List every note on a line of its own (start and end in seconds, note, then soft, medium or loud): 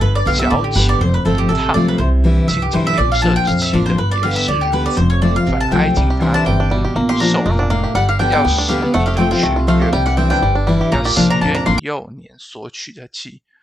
0.01 0.20 G1 loud
0.01 0.49 G2 loud
0.01 0.14 B4 medium
0.15 0.26 D5 loud
0.26 0.47 B1 medium
0.26 0.39 D3 medium
0.26 0.39 G3 medium
0.26 0.39 B3 medium
0.26 0.38 G4 medium
0.26 0.39 F5 medium
0.39 0.51 B3 medium
0.39 0.50 G4 medium
0.39 0.51 E5 loud
0.50 0.72 A1 medium
0.50 0.74 D3 loud
0.50 0.64 D5 medium
0.64 0.75 G4 medium
0.75 0.97 G1 medium
0.75 0.99 D3 medium
0.75 1.00 G3 medium
0.75 1.00 B3 medium
0.75 1.00 G4 loud
0.75 0.89 B4 medium
0.89 1.00 D5 loud
1.00 1.20 F1 loud
1.00 1.48 F2 medium
1.00 1.14 C5 medium
1.14 1.25 B4 medium
1.25 1.47 G1 medium
1.25 1.49 F3 medium
1.25 1.49 A3 medium
1.25 1.50 C4 medium
1.25 1.50 F4 medium
1.25 1.38 A4 medium
1.38 1.50 G4 medium
1.49 1.71 A1 medium
1.49 1.98 C3 medium
1.49 1.73 A4 medium
1.74 1.96 B1 medium
1.74 1.98 F3 medium
1.74 1.99 A3 medium
1.74 1.99 C4 medium
1.74 1.99 F4 medium
1.74 1.88 D5 medium
1.88 1.98 B4 medium
1.98 2.38 C2 loud
1.98 2.47 C3 medium
1.98 2.07 C5 medium
2.24 2.48 E3 medium
2.24 2.48 G3 medium
2.24 2.49 D4 medium
2.24 2.49 E4 loud
2.48 2.70 C2 medium
2.48 2.97 G2 medium
2.48 2.62 E5 medium
2.62 2.74 G4 medium
2.73 2.95 B1 medium
2.73 2.97 E3 medium
2.73 2.98 G3 medium
2.73 2.98 D4 medium
2.73 2.98 E4 medium
2.73 2.87 C5 medium
2.87 2.98 E5 loud
2.98 3.37 A#1 medium
2.98 3.46 A#2 loud
2.98 3.11 D5 loud
3.12 3.22 F5 medium
3.22 3.47 F3 medium
3.22 3.47 A#3 medium
3.22 3.48 D4 medium
3.22 3.48 F4 medium
3.22 3.36 A5 loud
3.36 3.47 G5 loud
3.47 3.70 A#1 medium
3.47 3.96 F2 medium
3.47 3.61 F5 medium
3.62 3.73 E5 loud
3.73 3.95 A1 medium
3.73 3.97 F3 medium
3.73 3.97 A#3 medium
3.73 3.97 D4 medium
3.73 3.98 F4 medium
3.73 3.85 D5 medium
3.86 3.97 C5 loud
3.98 4.36 G1 medium
3.98 4.46 G2 medium
3.98 4.11 B4 medium
4.11 4.23 D5 loud
4.23 4.47 D3 medium
4.23 4.47 G3 medium
4.23 4.47 B3 medium
4.23 4.48 G4 medium
4.23 4.36 F5 loud
4.36 4.47 E5 loud
4.48 4.86 D2 medium
4.48 4.71 D3 medium
4.48 4.61 D5 medium
4.61 4.72 G4 medium
4.72 4.96 D3 medium
4.72 4.96 G3 medium
4.72 4.97 B3 loud
4.72 4.97 G4 loud
4.72 4.85 B4 medium
4.86 4.97 D5 loud
4.97 5.36 F1 loud
4.97 5.45 F2 loud
4.97 5.09 C5 medium
5.10 5.21 C#5 loud
5.21 5.35 F3 medium
5.21 5.35 A3 medium
5.21 5.35 C4 medium
5.21 5.34 F4 medium
5.21 5.35 D5 medium
5.35 5.47 C4 soft
5.35 5.46 F4 medium
5.35 5.59 F5 loud
5.47 5.68 A1 medium
5.47 5.94 C3 medium
5.60 5.71 A5 loud
5.71 5.93 B1 medium
5.71 5.95 F3 medium
5.71 5.96 A3 loud
5.71 5.96 C4 medium
5.71 5.96 F4 medium
5.71 6.07 G5 medium
5.96 6.35 C2 loud
5.96 6.44 C3 medium
5.96 6.32 G3 medium
6.10 6.44 G4 medium
6.21 6.45 E3 medium
6.21 6.45 G3 medium
6.21 6.57 C4 medium
6.21 6.45 D4 medium
6.21 6.46 E4 medium
6.34 6.60 D4 medium
6.34 6.46 A5 loud
6.46 6.84 G1 medium
6.46 6.70 C3 medium
6.46 6.70 G3 medium
6.46 6.82 G5 medium
6.60 6.94 D4 medium
6.71 6.95 B2 medium
6.71 6.96 G3 medium
6.84 6.96 G4 medium
6.96 7.34 A#1 loud
6.96 7.44 A#2 medium
6.96 7.32 A#3 medium
7.09 7.43 G4 medium
7.09 7.20 C6 loud
7.20 7.44 F3 medium
7.20 7.45 A#3 medium
7.20 7.33 D4 medium
7.20 7.45 D4 medium
7.20 7.45 F4 medium
7.20 7.56 A#5 medium
7.34 7.58 D4 medium
7.46 7.84 F1 medium
7.46 7.69 A#2 loud
7.46 7.51 G#3 medium
7.51 7.69 A#3 medium
7.59 7.93 D4 medium
7.70 7.94 A2 medium
7.70 7.95 A#3 medium
7.70 7.93 F5 medium
7.84 7.95 G4 medium
7.95 8.33 G1 loud
7.95 8.43 G2 medium
7.95 8.31 G3 medium
7.95 8.08 F#5 loud
8.09 8.43 G4 medium
8.09 8.19 F5 medium
8.19 8.33 D3 medium
8.19 8.33 G3 medium
8.19 8.33 B3 medium
8.19 8.55 D4 medium
8.19 8.31 G4 medium
8.19 8.31 G5 medium
8.32 8.67 G3 medium
8.32 8.45 B3 medium
8.32 8.44 G4 medium
8.32 8.56 G5 loud
8.45 8.83 D2 medium
8.45 8.67 D3 loud
8.45 8.80 B3 medium
8.58 8.92 D4 medium
8.69 8.82 D3 medium
8.69 8.82 G3 loud
8.69 8.83 B3 loud
8.69 8.94 G4 medium
8.69 8.81 G4 loud
8.69 8.92 F5 medium
8.82 8.94 B3 medium
8.82 8.94 G4 medium
8.94 9.33 F1 medium
8.94 9.41 F2 medium
8.94 9.30 A3 medium
8.94 9.05 F#5 loud
9.06 9.41 G4 medium
9.06 9.16 F5 medium
9.17 9.31 F3 medium
9.17 9.32 A3 loud
9.17 9.54 C4 medium
9.17 9.32 C4 medium
9.17 9.30 F4 medium
9.17 9.30 G5 loud
9.31 9.44 C4 medium
9.31 9.43 F4 medium
9.31 9.55 F4 medium
9.31 9.55 G5 loud
9.42 9.82 C2 medium
9.42 9.90 C3 loud
9.42 9.67 A3 medium
9.56 9.91 F4 medium
9.67 9.92 F3 medium
9.67 9.92 A3 medium
9.67 9.93 A3 medium
9.67 9.92 C4 medium
9.67 9.92 F4 medium
9.67 9.92 F5 medium
9.82 9.93 G4 medium
9.93 10.31 C2 medium
9.93 10.40 C3 loud
9.93 10.29 G3 medium
9.93 10.05 G5 loud
10.06 10.40 G4 medium
10.06 10.17 F#5 medium
10.17 10.30 E3 medium
10.17 10.31 G3 medium
10.17 10.53 C4 medium
10.17 10.31 D4 medium
10.17 10.29 E4 medium
10.17 10.29 G5 medium
10.30 10.55 D4 medium
10.30 10.43 D4 medium
10.30 10.42 E4 medium
10.30 10.54 G5 loud
10.42 10.80 G1 medium
10.42 10.90 G2 medium
10.42 10.66 G3 medium
10.55 10.90 D4 medium
10.67 10.91 E3 medium
10.67 10.92 G3 medium
10.67 10.91 G3 medium
10.67 10.92 D4 medium
10.67 10.92 E4 loud
10.81 10.92 G4 medium
10.92 11.12 A#1 loud
10.92 11.40 A#2 medium
10.92 11.28 A#3 medium
10.92 11.05 A#5 loud
11.05 11.39 G4 medium
11.05 11.16 D5 medium
11.16 11.38 C2 loud
11.16 11.41 F3 medium
11.16 11.41 A#3 medium
11.16 11.29 D4 medium
11.16 11.41 D4 medium
11.16 11.41 F4 loud
11.16 11.30 F5 medium
11.30 11.54 D4 medium
11.30 11.41 A#5 loud
11.41 11.63 A#1 medium
11.41 11.79 F2 medium
11.41 11.65 A#3 medium
11.41 11.54 A5 medium
11.55 11.79 D4 medium
11.55 11.66 A#5 loud
11.66 11.79 A1 loud
11.66 11.79 F3 medium
11.66 11.79 A#3 medium
11.66 11.79 D4 medium
11.66 11.79 F4 loud
11.66 11.77 C6 medium